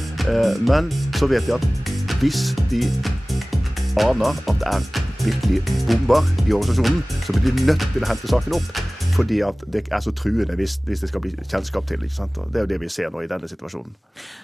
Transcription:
Already playing: analog synth bass D#2
0.08 closed hi-hat
0.19 analog synth bass G2, kick, clap, closed hi-hat
0.32 closed hi-hat
0.43 analog synth bass G2, open hi-hat
0.56 closed hi-hat
0.67 analog synth bass D#2, kick, closed hi-hat
0.80 closed hi-hat
0.91 analog synth bass C#2, open hi-hat
1.03 closed hi-hat
1.15 analog synth bass D#2, kick, clap, closed hi-hat
1.27 closed hi-hat
1.39 analog synth bass D#2, open hi-hat
1.51 closed hi-hat
1.62 analog synth bass C2, kick, closed hi-hat, cabasa
1.75 closed hi-hat, cabasa
1.86 analog synth bass G1, finger snap, open hi-hat, cabasa
1.99 closed hi-hat, cabasa
2.10 analog synth bass C2, kick, clap, closed hi-hat, cabasa
2.22 closed hi-hat
2.34 analog synth bass C2, open hi-hat, cabasa
2.46 closed hi-hat, cabasa
2.58 analog synth bass C2, kick, closed hi-hat, cabasa
2.70 closed hi-hat, cabasa
2.81 analog synth bass C2, open hi-hat, cabasa
2.94 closed hi-hat, cabasa
3.05 analog synth bass C2, kick, clap, closed hi-hat, cabasa
3.18 closed hi-hat
3.29 analog synth bass C2, open hi-hat, cabasa
3.41 finger snap, closed hi-hat, cabasa
3.53 analog synth bass C2, kick, closed hi-hat, cabasa
3.65 clap, closed hi-hat, cabasa
3.77 analog synth bass C2, finger snap, open hi-hat, cabasa
3.89 closed hi-hat, cabasa
4.00 analog synth bass D#2, kick, clap, closed hi-hat, cabasa
4.13 closed hi-hat
4.24 analog synth bass D#2, open hi-hat, cabasa
4.37 closed hi-hat, cabasa
4.48 analog synth bass C2, kick, closed hi-hat, cabasa
4.60 closed hi-hat, cabasa
4.72 analog synth bass C2, open hi-hat, cabasa
4.84 closed hi-hat, cabasa
4.95 analog synth bass C2, kick, clap, closed hi-hat, cabasa
5.08 closed hi-hat
5.19 analog synth bass C2, open hi-hat, cabasa
5.32 finger snap, closed hi-hat, cabasa
5.43 analog synth bass F1, kick, closed hi-hat, cabasa
5.56 closed hi-hat, cabasa
5.67 analog synth bass C2, finger snap, open hi-hat, cabasa
5.79 closed hi-hat, cabasa
5.90 analog synth bass F1, kick, clap, closed hi-hat, cabasa
6.03 closed hi-hat
6.14 analog synth bass F1, open hi-hat, cabasa
6.27 closed hi-hat, cabasa
6.38 analog synth bass F1, kick, closed hi-hat, cabasa
6.51 closed hi-hat, cabasa
6.62 analog synth bass F1, open hi-hat, cabasa
6.75 closed hi-hat, cabasa
6.86 analog synth bass F1, kick, clap, closed hi-hat, cabasa
6.98 closed hi-hat
7.10 analog synth bass F1, open hi-hat, cabasa
7.22 finger snap, closed hi-hat, cabasa
7.34 analog synth bass F1, kick, closed hi-hat, cabasa
7.46 clap, closed hi-hat, cabasa
7.57 analog synth bass F1, finger snap, open hi-hat, cabasa
7.70 closed hi-hat, cabasa
7.81 analog synth bass G#1, kick, clap, closed hi-hat, cabasa
7.94 closed hi-hat
8.05 analog synth bass G#1, open hi-hat, cabasa
8.17 closed hi-hat, cabasa
8.29 analog synth bass F1, kick, closed hi-hat, cabasa
8.41 closed hi-hat, cabasa
8.53 analog synth bass F1, open hi-hat, cabasa
8.65 closed hi-hat, cabasa
8.76 analog synth bass F1, clap, closed hi-hat, cabasa
8.89 closed hi-hat, cabasa
9.00 analog synth bass F1, open hi-hat, cabasa
9.13 finger snap, closed hi-hat, cabasa
9.24 analog synth bass C#2, crash
9.48 finger snap
11.03 finger snap
11.38 finger snap

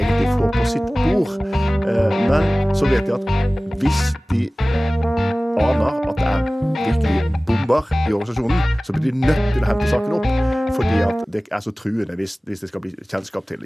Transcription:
0.09 fingered electric bass G1, trombone A#3, overdriven electric guitar B3 F4 A#4
0.24 trombone B3, muted overdriven electric guitar stroke
0.38 trombone A#3, muted overdriven electric guitar stroke
0.53 fingered electric bass B1, trombone A#3, overdriven electric guitar B3 F4 B4
0.67 muted overdriven electric guitar stroke
0.83 muted fingered electric bass stroke
0.91 trombone D4
0.96 fingered electric bass G1, overdriven electric guitar B3 F4 A#4, trombone B3
1.11 muted overdriven electric guitar stroke
1.20 trombone A#3
1.24 trombone G3, muted overdriven electric guitar stroke
1.40 muted overdriven electric guitar stroke, muted fingered electric bass stroke
1.53 fingered electric bass D2, overdriven electric guitar B3 F4 A#4
1.69 muted overdriven electric guitar stroke
1.82 muted overdriven electric guitar stroke
1.98 fingered electric bass G2
2.10 overdriven electric guitar B3 F4 A#4
2.27 fingered electric bass F1, muted overdriven electric guitar stroke
2.40 fingered electric bass G1, overdriven electric guitar B3 F4 A#4
2.56 muted overdriven electric guitar stroke
2.69 muted overdriven electric guitar stroke
2.84 fingered electric bass B1, overdriven electric guitar B3 F4 B4
2.99 muted overdriven electric guitar stroke
3.27 fingered electric bass G1, overdriven electric guitar B3 F4 A#4
3.42 muted overdriven electric guitar stroke
3.57 muted overdriven electric guitar stroke
3.71 muted overdriven electric guitar stroke, muted fingered electric bass stroke
3.85 fingered electric bass D2, overdriven electric guitar B3 F4 A#4
4.01 muted overdriven electric guitar stroke
4.15 muted overdriven electric guitar stroke
4.30 fingered electric bass G2, muted overdriven electric guitar stroke
4.59 fingered electric bass C2, overdriven electric guitar B3 F4 A#4
4.72 fingered electric bass D#2, trombone A#3, overdriven electric guitar A#4 D5 G5
4.88 muted overdriven electric guitar stroke
5.02 trombone A#3, muted overdriven electric guitar stroke
5.17 fingered electric bass G2, overdriven electric guitar A#4 D5 A5
5.30 muted overdriven electric guitar stroke
5.59 fingered electric bass D#2, trombone D4, overdriven electric guitar A#4 D5 G5
5.74 muted overdriven electric guitar stroke
5.88 muted overdriven electric guitar stroke
6.03 muted overdriven electric guitar stroke, muted fingered electric bass stroke
6.17 fingered electric bass A#1, trombone C4, overdriven electric guitar A#4 D5 G5
6.33 muted overdriven electric guitar stroke
6.46 muted overdriven electric guitar stroke
6.62 fingered electric bass D#3
6.75 trombone A#3, overdriven electric guitar A#4 D5 G5
6.91 fingered electric bass D2, muted overdriven electric guitar stroke
7.04 fingered electric bass D#2, overdriven electric guitar A#4 D5 G5
7.20 muted overdriven electric guitar stroke
7.34 muted overdriven electric guitar stroke
7.49 fingered electric bass G2, overdriven electric guitar A#4 D5 A5
7.62 muted overdriven electric guitar stroke
7.78 muted fingered electric bass stroke
7.91 fingered electric bass D#2, overdriven electric guitar A#4 D5 G5
8.06 muted overdriven electric guitar stroke
8.20 muted overdriven electric guitar stroke
8.36 muted fingered electric bass stroke, muted overdriven electric guitar stroke
8.49 fingered electric bass A#1, overdriven electric guitar A#4 D5 G5
8.65 muted overdriven electric guitar stroke
8.79 muted overdriven electric guitar stroke
8.94 fingered electric bass D#3, muted overdriven electric guitar stroke
9.23 fingered electric bass A1, overdriven electric guitar A#4 D5 G5
9.36 fingered electric bass A#1, trombone G#3, overdriven electric guitar G#4 D5 G5
9.51 muted overdriven electric guitar stroke
9.65 trombone G#3, muted overdriven electric guitar stroke
9.80 fingered electric bass D2, overdriven electric guitar G#4 D5 G#5
9.94 muted overdriven electric guitar stroke
10.23 fingered electric bass A#1, trombone C4, overdriven electric guitar G#4 D5 G5
10.38 muted overdriven electric guitar stroke
10.52 muted overdriven electric guitar stroke
10.67 muted overdriven electric guitar stroke, muted fingered electric bass stroke
10.81 fingered electric bass F2, trombone A#3, overdriven electric guitar G#4 D5 G5
10.96 muted overdriven electric guitar stroke
11.10 muted overdriven electric guitar stroke

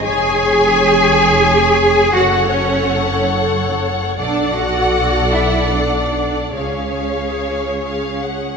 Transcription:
0.03 double bass section F1, viola section G#4 C#5, cello section G#4, violin section G#5
2.14 double bass section F#1, cello section F#4, viola section A4 C#5, violin section F#5
2.49 cello section C#4, violin section C#5
4.19 double bass section B1, cello section D4, viola section A4 D5, violin section D5 F#5
4.55 cello section F#4, violin section F#5
5.32 cello section E4, violin section E5
5.72 cello section D4, violin section D5
6.57 double bass section C#2, cello section C#4, viola section G#4 C#5, violin section C#5 F5
7.84 violin section F5
8.24 violin section F#5

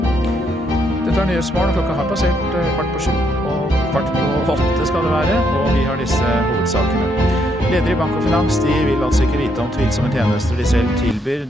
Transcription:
Already playing: french horn section D#3 A#3
0.02 cello section D#2, double bass section D#2, viola section C4, trumpet F4, violin section G4 A#4 G5, taiko
0.24 cello section D#2, double bass section D#2, violin section D#4 G4 A#4
0.44 double bass section D#2, cello section D#2, viola section A#3, violin section G4 D#5
0.67 double bass section D#2, cello section D#2, trumpet D#4, violin section G4 A#4 G5, taiko
0.89 double bass section D#2, cello section D#2, trumpet D#4, violin section D#4 G4 A#4
1.10 double bass section D#2, cello section D#2, violin section G4 A#4 G5, taiko
1.53 double bass section C2, cello section C2, french horn section E3 C4, trumpet E4, violin section G4 C5 G5, taiko
1.75 double bass section C2, cello section C2, violin section E4 G4 C5
1.97 cello section C2, double bass section C2, viola section C4, violin section G4 E5, trumpet C5
2.18 double bass section C2, cello section C2, violin section G4 C5 G5, taiko
2.41 cello section C2, double bass section C2, viola section E3, violin section E4 G4 C5, trumpet G#4
2.62 cello section C2, double bass section C2, violin section G4 C5 G5, taiko
3.05 double bass section C2, cello section C2, viola section G3, trumpet G4, violin section G4 C5 G5, taiko
3.26 cello section C2, double bass section C2, violin section E4 G4 C5
3.48 double bass section C2, cello section C2, viola section E3, violin section G4 E5
3.70 double bass section C2, cello section C2, trumpet E4, violin section G4 C5 G5, taiko
3.92 cello section C2, double bass section C2, viola section C4, trumpet E4, violin section E4 G4 C5, taiko mid
4.14 cello section C2, double bass section C2, violin section G4 C5 G5, taiko high
4.37 taiko low
4.56 double bass section F1, cello section F2, french horn section A3 C4, trumpet F4, violin section F4 C5 A5, taiko
4.79 double bass section F1, cello section F2, violin section F4 C5
5.01 double bass section F1, cello section F2, violin section F4 A4 F5
5.22 double bass section F1, cello section F2, violin section F4 C5 A5, trumpet C5, taiko
5.44 double bass section F1, cello section F2, viola section A3, violin section F4 C5
5.66 double bass section F1, cello section F2, violin section F4 C5 A5, taiko
6.09 double bass section F1, cello section F2, violin section F4 C5 A5, trumpet A4, taiko
6.30 double bass section F1, cello section F2, violin section F4 C5
6.52 double bass section F1, cello section F2, violin section F4 A4 F5
6.73 double bass section F1, cello section F2, violin section F4 C5 A5, trumpet G4, taiko
6.95 double bass section F1, cello section F2, viola section C4, violin section F4 C5, trumpet A4
7.16 double bass section F1, cello section F2, violin section F4 C5 A5, taiko
7.59 double bass section G#1, cello section G#2, french horn section G#3 D#4, viola section A#3, trumpet C4, violin section D#4 C5 G#5, taiko
7.82 double bass section G#1, cello section G#2, violin section D#4 C5
8.04 double bass section G#1, cello section G#2, violin section D#4 G#4 D#5, trumpet G#4
8.25 double bass section G#1, cello section G#2, violin section D#4 C5 G#5, taiko
8.47 double bass section G#1, cello section G#2, viola section G#3, violin section D#4 C5, trumpet F4
8.66 double bass section G#1, cello section G#2, violin section D#4 C5 G#5, taiko
9.11 double bass section G#1, cello section G#2, viola section C4, violin section D#4 C5 G#5, trumpet F4, taiko, reverse cymbal
9.34 double bass section G#1, cello section G#2, violin section D#4 C5
9.55 double bass section G#1, cello section G#2, trumpet D#4, violin section D#4 G#4 D#5
9.77 double bass section G#1, cello section G#2, violin section D#4 G#5, taiko
9.81 violin section C5
9.99 double bass section G#1, cello section G#2, violin section D#4 C5, taiko mid
10.20 double bass section G#1, cello section G#2, violin section D#4 C5 G#5, taiko low-mid
10.43 taiko low
10.63 double bass section G1, trombone section G2 G3, french horn section B3 B4, cello section B3, violin section B4, taiko, sub drop
10.85 double bass section G1, violin section D4
11.07 double bass section G1, violin section G4, viola section D5

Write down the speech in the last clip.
Dette er Nyhetsmorgen, klokka har passert eh, kvart på sju. Og kvart på åtte skal det være, og vi har disse hovedsakene. Ledere i Bank og Finans de vil altså ikke vite om tvilsomme tjenester de selv tilbyr.